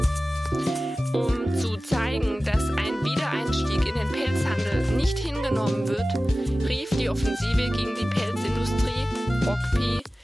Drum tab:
HH |x-x-x-x-x-x-x-x-|x-x-x-x-x-x-----|x-x-x-x-x-x-x-x-|x-x-x-x-x-x-x-x-|
SD |----o-------o---|----o--------o--|----o-------o---|----o-------o---|
T1 |----------------|------------o---|----------------|----------------|
T2 |----------------|--------------o-|----------------|----------------|
FT |----------------|---------------o|----------------|----------------|
BD |o-------o-----o-|o-------o-------|o-------o-----o-|o-------o-----o-|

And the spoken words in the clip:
Um zu zeigen, dass ein Wiedereinstieg in den Pelzhandel nicht hingenommen wird, rief die Offensive gegen die Pelzindustrie OCPI